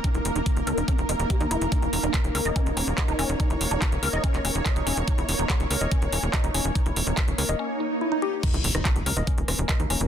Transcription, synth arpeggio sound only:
\new Staff \with { instrumentName = "Synth arpeggio sound" } { \time 4/4 \tempo 4 = 143 ees'16 fes'16 r16 ees'16 r8 bes'16 ees'16 des'16 r16 ees''16 r16 g'16 ees'16 fes'16 r16 | ees'16 fes'16 r16 ees'16 r8 bes'16 ees''16 des'16 r16 des'16 r16 ees''16 ees'16 des'16 r16 | ees'16 fes'16 r16 ees'16 r8 bes'16 ees''16 des'16 r16 des'16 r16 ees''16 ees'16 des'16 r16 | ees'16 fes'16 r16 ees'16 r8 bes'16 ees''16 des'16 r16 des'16 r16 ees''16 ees'16 des'16 r16 |
ees'16 fes'16 r16 ees'16 r8 bes'16 ees''16 des'16 r16 ees'16 r16 fes'16 ees'16 g'16 r16 | ees'16 fes'16 r16 ees'16 r8 bes'16 ees''16 des'16 r16 des'16 r16 ees''16 ees'16 des'16 r16 | }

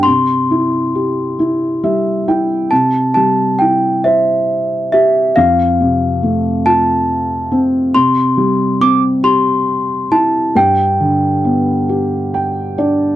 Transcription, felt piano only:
\new Staff \with { instrumentName = "Felt piano" } { \time 6/8 \key c \major \tempo 4. = 45 << { r2 e''8 g''8 | r2. | r2. | r2. |
r2 g''8 d''8 | } \\ { c8 e'8 g'8 e'8 g8 e'8 | c8 g8 e'8 c''4 g'8 | f,8 c8 a8 f'4 c'8 | c8 g8 c'8 g'4 e'8 |
g,8 d8 b8 g'4 d'8 | } >> }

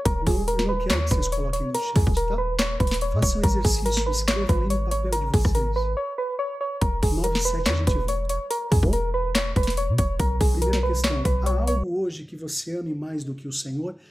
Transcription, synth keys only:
\new Staff \with { instrumentName = "Synth keys" } { \time 4/4 \key fes \lydian \tempo 4 = 142 bes'8 aes'8 bes'8 ces''8 des''8 ces''8 des''8 des''8 | bes'8 aes'8 bes'8 ces''8 des''8 ces''8 des''8 des''8 | bes'8 aes'8 bes'8 ces''8 des''8 ces''8 des''8 des''8 | bes'8 aes'8 bes'8 ces''8 des''8 ces''8 des''8 des''8 |
bes'8 aes'8 bes'8 b'8 des''8 b'8 des''8 des''8 | bes'8 aes'8 bes'8 b'8 des''8 b'8 des''8 des''8 | bes'8 aes'8 bes'8 b'8 cis''8 b'8 cis''8 cis''8 | }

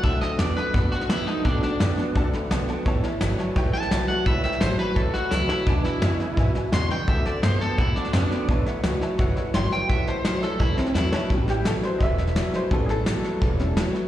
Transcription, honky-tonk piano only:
<<
  \new Staff \with { instrumentName = "Honky-tonk piano" } { \time 4/4 \key a \mixolydian \tempo 4 = 170 <d'' fis'' a''>8 <d'' fis'' a''>8 <d'' fis'' a''>8 <d'' fis'' a''>8 <d'' fis'' b''>8 <d'' fis'' a''>8 <d'' fis'' a''>8 <d'' fis'' a''>8 | <d'' fis'' a''>8 <d'' fis'' a''>8 <d'' fis'' a''>8 <d'' fis'' a''>8 <d'' fis'' a''>8 <d'' fis'' b''>8 <d'' fis'' a''>8 <d'' fis'' a''>8 | <cis'' e'' a''>8 <cis'' e'' a''>8 <cis'' e'' a''>8 <cis'' e'' a''>8 <cis'' e'' g''>8 <cis'' e'' fis''>8 <cis'' e'' g''>8 <cis'' e'' a''>8 | <cis'' e'' b''>8 <cis'' e'' g''>8 <cis'' e'' a''>8 <cis'' e'' a''>8 <cis'' e'' a''>8 <cis'' e'' fis''>8 <cis'' e'' a''>8 <cis'' e'' a''>8 |
<b' e'' gis''>8 <b' e'' b''>8 <b' e'' gis''>8 <b' e'' gis''>8 <b' e'' gis''>8 <b' e'' gis''>8 <b' e'' fis''>8 <b' e'' gis''>8 | <d'' fis'' a''>8 <d'' fis'' a''>8 <d'' fis'' a''>8 <d'' fis'' a''>8 <d'' fis'' a''>8 <d'' fis'' a''>8 <d'' fis'' a''>8 <d'' fis'' b''>8 | <cis'' e'' a''>8 <cis'' e'' fis''>8 <cis'' e'' fis''>8 <cis'' e'' a''>8 <cis'' e'' fis''>8 <cis'' e'' fis''>8 <cis'' e'' g''>8 <cis'' e'' a''>8 | <cis'' e'' fis''>8 <cis'' e'' a''>8 <cis'' e'' a''>8 <cis'' e'' a''>8 <cis'' e'' a''>8 <cis'' e'' a''>8 <cis'' e'' a''>8 <cis'' e'' a''>8 |
r8 g'8 a'8 c''8 <dis'' e''>4. c''8 | a'8 <gis' a'>2. r8 | }
  \new Staff \with { instrumentName = "Honky-tonk piano" } { \time 4/4 \key a \mixolydian r1 | r1 | r1 | r1 |
r1 | r1 | r1 | r1 |
<g b cis'>1 | <g b cis'>8 r2 <g b cis'>8 r4 | }
>>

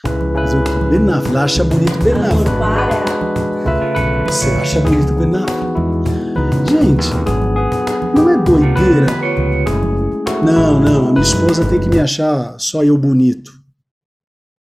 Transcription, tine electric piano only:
\new Staff \with { instrumentName = "Tine electric piano" } { \time 4/4 \key cis \minor \tempo 4 = 100 << { r1 | r2 r8 <d b'>4. | <b gis'>4 <b fis'>8 <gis e'>4 b'4. | gis'8 <b gis'>4 <b g'>4 <d b'>4. |
<cis' gis'>4 <a fis'>8 <gis e'>4 <dis' b'>4. | } \\ { <cis cis' e' b'>8 <cis cis' e' b'>2 r4. | <gis d' fis' b'>8 <gis d' fis' b'>4. <cis a eis' b' e''>2 | r8 <e b dis'>4. r8 <e b dis'>8 r4 | <fis b d'>8 r4. <a b eis'>4. r8 |
<gis a e'>4. r8 <gis a e'>8 r4. | } >> }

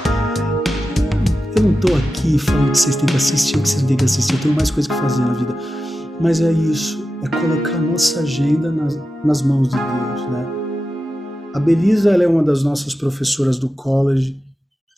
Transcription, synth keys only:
\new Staff \with { instrumentName = "Synth keys" } { \time 4/4 \key f \minor \tempo 4 = 99 <bes ees' aes' bes'>1 | <aes des' f' aes'>1 | <aes c' f' aes'>1 | <bes ees' f' bes'>1 |
<aes c' f' aes'>1 | }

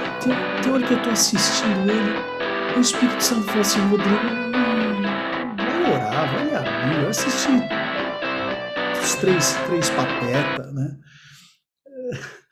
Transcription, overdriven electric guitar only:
\new Staff \with { instrumentName = "Overdriven electric guitar" } { \time 4/4 \key a \dorian \tempo 4 = 114 r8 <fis b d'>8 r8 <e c' e'>8 r8 <e c' e'>8 r8 <e c' e'>8 | r8 <g b e'>8 r8 <g c' e'>8 r8 <g c' e'>8 r8 <g c' e'>8 | r8 <fis b d'>8 r8 <e c' e'>8 r8 <e c' e'>8 r8 <e c' e'>8 | r8 <g b e'>8 r8 <g c' e'>8 r8 <g c' e'>8 r8 <g c' e'>8 |
r8 <fis b d'>8 r8 <e c' e'>8 r8 <e c' e'>8 r8 <e c' e'>8 | }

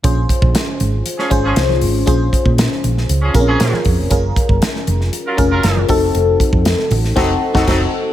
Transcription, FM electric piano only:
\new Staff \with { instrumentName = "FM electric piano" } { \time 4/4 \key bes \minor \tempo 4 = 118 <des' f' aes' c''>4. r4 <des' f' aes' c''>4 r8 | <des' f' aes' c''>4. r4 <c' des' f' aes' bes'>4 r8 | <des' f' aes' bes'>4. r4 <des' f' aes' bes'>4 <c' ees' ges' a'>8~ | <c' ees' ges' a'>4 r4 <c' ees' ges' a'>8 r16 <c' ees' ges' a'>16 <c' ees' ges' a'>8 r8 | }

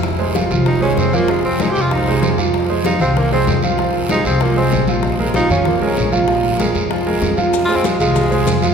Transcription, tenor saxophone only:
\new Staff \with { instrumentName = "Tenor saxophone" } { \time 4/4 \key f \minor \tempo 4 = 192 r2 ees'8 des'8 c'8 bes8 | aes8 c'8 \tuplet 3/2 { ees'8 g'8 f'8 } ees'4. r8 | r4 ees'8 c'8 bes8 c'4 r8 | r4 ees'8 c'8 bes8 c'4 r8 |
r4 ees'8 des'8 bes8 des'4 r8 | r1 | \tuplet 3/2 { r8 f'8 c'8 } aes8 aes2~ aes8 | }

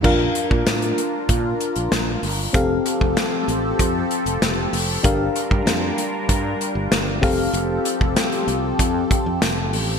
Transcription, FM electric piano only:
\new Staff \with { instrumentName = "FM electric piano" } { \time 4/4 \key f \major \tempo 4 = 96 <d' f' bes' f''>1 | <c' g' a' f''>1 | <d' g' bes' f''>2.~ <d' g' bes' f''>8 <c' g' a' f''>8~ | <c' g' a' f''>2.~ <c' g' a' f''>8 r8 | }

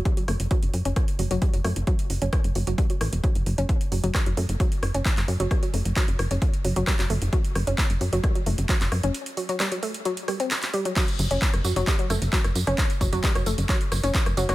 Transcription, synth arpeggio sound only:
\new Staff \with { instrumentName = "Synth arpeggio sound" } { \clef bass \time 4/4 \tempo 4 = 132 g16 fis16 a16 r16 fis16 r8 cis'16 r8 fis16 fis16 g16 fis16 a16 r16 | fis16 r8 cis'16 r8 fis16 fis16 g16 fis16 a16 r16 fis16 r8 cis'16 | r8 fis16 fis16 g16 fis16 a16 r16 fis16 r8 cis'16 r8 fis16 fis16 | g16 fis16 a16 r16 fis16 r8 cis'16 r8 fis16 fis16 g16 fis16 a16 r16 |
fis16 r8 cis'16 r8 fis16 fis16 g16 fis16 a16 r16 fis16 r8 cis'16 | r8 fis16 fis16 g16 fis16 a16 r16 fis16 r16 g16 bis16 r8 g16 fis16 | fis16 r8 cis'16 r8 fis16 fis16 g16 fis16 a16 r16 fis16 r8 cis'16 | r8 fis16 fis16 g16 fis16 a16 r16 fis16 r8 cis'16 r8 fis16 fis16 | }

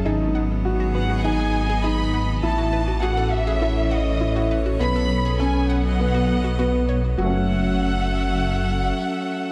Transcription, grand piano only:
\new Staff \with { instrumentName = "Grand piano" } { \time 4/4 \key fis \dorian \tempo 4 = 101 dis'4 fis'4 dis'4 dis'4 | e'4 fis'4 e'4 e'4 | b4 cis'4 b4 b4 | <fis a cis' fis'>1 | }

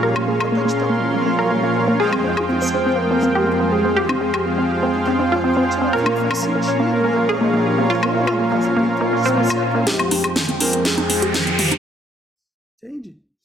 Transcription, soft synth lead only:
\new Staff \with { instrumentName = "Soft synth lead" } { \time 4/4 \key f \minor \tempo 4 = 122 g'8 aes'2 r4. | aes'4 r8 c''8 bes'4. aes'8 | g'8 aes'2 r4. | bes'4 r8 des''8 bes'8. aes'8. g'8 |
f'2.~ f'8 r8 | g'4 r8 bes'8 aes'4. g'8 | }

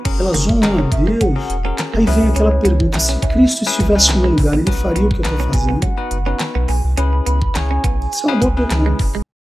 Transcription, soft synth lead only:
\new Staff \with { instrumentName = "Soft synth lead" } { \time 4/4 \key cis \dorian \tempo 4 = 104 r4. e''8 fis''4 r8 e''8 | cis''8 cis''8 e''2~ e''8 r8 | r4. gis''8 fis''4 r8 gis''8 | b''8 b''8 gis''2~ gis''8 r8 | }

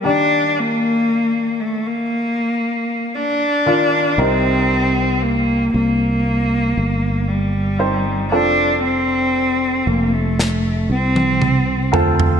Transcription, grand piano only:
<<
  \new Staff \with { instrumentName = "Grand piano" } { \time 4/4 \key ees \lydian \tempo 4 = 58 <bes d' g'>2 r4. <ees d' f'>8 | <c' ees' bes'>2 r4. <c' ees' c''>8 | <c' f' a'>2 r4. <c' f' a'>8 | }
  \new Staff \with { instrumentName = "Grand piano" } { \clef bass \time 4/4 \key ees \lydian ees4. r2 r8 | c4. r2 r8 | r1 | }
>>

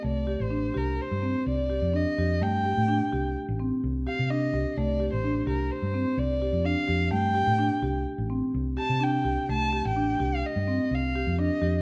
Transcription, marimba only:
\new Staff \with { instrumentName = "Marimba" } { \time 5/4 \key c \dorian \tempo 4 = 127 a8 g'8 d'8 g'4 c'4 g'8 d'8 g'8 | a8 g'8 d'8 g'4 c'4 g'8 d'8 g'8 | a8 g'8 d'8 g'4 c'4 g'8 d'8 g'8 | a8 g'8 d'8 g'4 c'4 g'8 d'8 g'8 |
a8 g'8 d'8 g'4 c'4 g'8 d'8 g'8 | }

